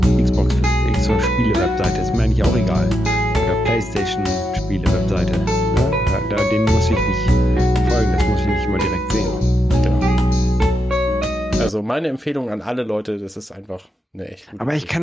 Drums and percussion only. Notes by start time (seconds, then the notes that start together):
0.03 cajon bass, tambourine
0.18 cajon slap
0.33 cajon slap, tambourine
0.50 cajon slap
0.63 cajon slap, tambourine
0.79 cajon slap
0.94 cajon bass, cajon slap
1.12 cajon slap
1.24 cajon slap, tambourine
1.42 cajon slap
1.54 cajon slap, tambourine
1.71 cajon slap
1.84 cajon slap, tambourine
2.01 cajon slap
2.14 cajon slap, tambourine
2.31 cajon slap
2.44 cajon bass, tambourine
2.60 cajon slap
2.74 cajon slap, tambourine
2.91 cajon slap
3.04 cajon slap, tambourine
3.20 cajon slap
3.35 cajon bass, cajon slap, tambourine
3.53 cajon slap
3.65 cajon slap, tambourine
3.83 cajon slap
3.96 cajon slap, tambourine
4.13 cajon slap
4.25 cajon slap, tambourine
4.43 cajon slap
4.57 cajon slap, tambourine
4.73 cajon slap
4.86 cajon bass, tambourine
5.02 cajon slap
5.17 cajon slap, tambourine
5.33 cajon slap
5.46 cajon slap, tambourine
5.62 cajon slap
5.77 cajon bass, cajon slap, tambourine
5.94 cajon slap
6.07 cajon bass, tambourine
6.25 cajon slap
6.38 cajon slap, tambourine
6.55 cajon slap
6.67 cajon slap, tambourine
6.84 cajon slap
6.98 cajon slap, tambourine
7.15 cajon slap
7.28 cajon bass, tambourine
7.44 cajon slap
7.59 cajon slap, tambourine
7.76 cajon slap
7.88 cajon slap, tambourine
8.05 cajon slap
8.20 cajon bass, cajon slap, tambourine
8.38 cajon slap
8.50 cajon slap
8.68 cajon slap
8.80 cajon slap, tambourine
8.98 cajon slap
9.10 cajon slap, tambourine
9.27 cajon slap
9.41 cajon slap, tambourine
9.58 cajon slap
9.71 cajon bass, tambourine
9.86 cajon slap
10.01 cajon slap, tambourine
10.18 cajon slap
10.31 cajon slap, tambourine
10.47 cajon slap
10.62 cajon bass, cajon slap
10.80 cajon slap
10.92 cajon slap, tambourine
11.10 cajon slap
11.22 cajon slap, tambourine
11.40 cajon slap
11.53 cajon slap, tambourine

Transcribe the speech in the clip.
Xbox, Xbox Spiele-Webseite ist mir eigentlich auch egal. Ja. Oder Playstation Spiele-Webseite. Ne? Da, da, denen muss ich nicht folgen, das muss ich nicht immer direkt sehen. Genau. Also meine Empfehlung an alle Leute, das ist einfach eine echt gute Aber ich kann